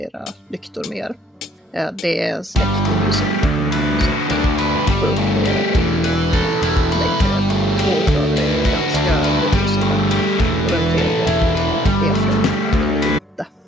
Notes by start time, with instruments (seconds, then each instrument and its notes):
0.26 closed hi-hat
0.84 closed hi-hat
1.41 closed hi-hat
1.99 closed hi-hat
2.56 picked electric bass G1, distorted electric guitar G3, kick, ride
2.85 distorted electric guitar A3, ride
3.14 distorted electric guitar G4, ride
3.43 picked electric bass D2, distorted electric guitar D3, kick, ride
3.72 distorted electric guitar B4, ride
4.01 distorted electric guitar F#4, kick, ride
4.30 picked electric bass D2, distorted electric guitar D4, ride
4.44 kick
4.58 distorted electric guitar B4, ride
4.87 picked electric bass G1, distorted electric guitar G3, kick, ride
5.16 distorted electric guitar A3, ride
5.45 distorted electric guitar G4, ride
5.75 picked electric bass E1, distorted electric guitar E3, kick, ride
6.04 distorted electric guitar B4, ride
6.33 distorted electric guitar A4, kick, ride
6.62 picked electric bass E1, distorted electric guitar E4, ride
6.77 kick
6.92 distorted electric guitar B4, ride
7.20 picked electric bass G1, distorted electric guitar G3, kick, ride
7.49 distorted electric guitar A3, ride
7.78 distorted electric guitar G4, ride
8.07 picked electric bass D2, distorted electric guitar D3, kick, ride
8.36 distorted electric guitar B4, ride
8.65 distorted electric guitar F#4, kick, ride
8.94 picked electric bass D2, distorted electric guitar D4, ride
9.09 kick
9.24 distorted electric guitar B4, ride
9.52 picked electric bass G1, distorted electric guitar G3, kick, ride
9.81 distorted electric guitar A3, ride
10.10 distorted electric guitar G4, ride
10.39 picked electric bass E1, distorted electric guitar E3, kick, ride
10.68 distorted electric guitar B4, ride
10.98 distorted electric guitar A4, ride
11.26 picked electric bass E1, distorted electric guitar E4, ride
11.42 kick
11.55 distorted electric guitar B4, ride
11.85 picked electric bass G1, distorted electric guitar G3, kick, ride
12.13 distorted electric guitar A3, ride
12.30 snare
12.43 distorted electric guitar G4, snare, ride
12.72 picked electric bass D2, distorted electric guitar D3, kick, ride
13.02 distorted electric guitar B4, ride